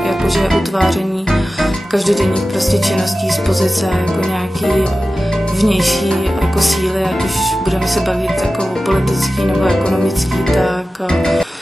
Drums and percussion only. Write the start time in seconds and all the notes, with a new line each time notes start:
0.04 high conga, maracas
0.19 high conga, high timbale, low timbale, maracas
0.35 high conga, high timbale, claves, maracas
0.50 high conga, high timbale, claves, maracas
0.81 high conga, high timbale, claves, maracas
1.27 high conga, high timbale, claves, maracas
1.58 high conga, high timbale, claves, maracas
1.74 high conga, low agogo, claves, maracas
1.90 high conga, maracas
2.04 high conga, low agogo, maracas
2.20 high conga, low conga, low agogo, claves, maracas
2.36 high conga, low conga, maracas
2.52 high conga, maracas
2.67 high conga, low agogo, maracas
2.83 low agogo, claves, maracas
2.98 high conga, low agogo, maracas
3.14 high conga, maracas
3.29 high conga, low agogo, claves, maracas
3.44 high conga, maracas
3.60 high conga, low agogo, maracas
3.76 high conga, maracas
3.92 high conga, low agogo, claves, maracas
4.07 high conga, low agogo, maracas
4.23 low agogo, claves, maracas
4.39 high conga, maracas
4.54 high conga, low agogo, maracas
4.70 high conga, low conga, low agogo, claves, maracas
4.86 high conga, low conga, maracas
5.02 maracas
5.17 high conga, low agogo, maracas
5.32 low agogo, claves, maracas
5.48 high conga, low agogo, maracas
5.64 high conga, maracas
5.79 high conga, low agogo, claves, maracas
5.95 high conga, maracas
6.10 high conga, high timbale, low agogo, maracas
6.26 high conga, maracas
6.41 high conga, low agogo, claves, maracas
6.58 high conga, low timbale, low agogo, maracas
6.72 high conga, low agogo, claves, maracas
6.89 high conga, maracas
7.04 high conga, low agogo, maracas
7.20 high conga, low conga, low agogo, claves, maracas
7.35 high conga, low conga, maracas
7.51 high conga, maracas
7.66 high conga, low agogo, maracas
7.81 low agogo, claves, maracas
7.97 high conga, low agogo, maracas
8.13 high conga, maracas
8.28 high conga, low agogo, claves, maracas
8.44 high conga, maracas
8.59 high conga, low agogo, maracas
8.76 high conga, maracas
8.91 high conga, low timbale, low agogo, claves, maracas
9.07 high conga, low agogo, maracas
9.22 high conga, low agogo, claves, maracas
9.38 high conga, maracas
9.54 high conga, low agogo, maracas
9.69 high conga, low conga, low agogo, claves, maracas
9.86 high conga, low conga, maracas
10.01 high conga, maracas
10.16 high conga, low agogo, maracas
10.31 high conga, low agogo, claves, maracas
10.46 high conga, high timbale, claves, maracas
11.09 high conga, high timbale, claves, maracas
11.25 high conga, high timbale, claves, maracas
11.40 high conga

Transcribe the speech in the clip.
jakože utváření každodenních prostě činností z pozice jako nějaký uh, vnější jako síly, ať už budeme se bavit jako o politický nebo ekonomický, tak eh,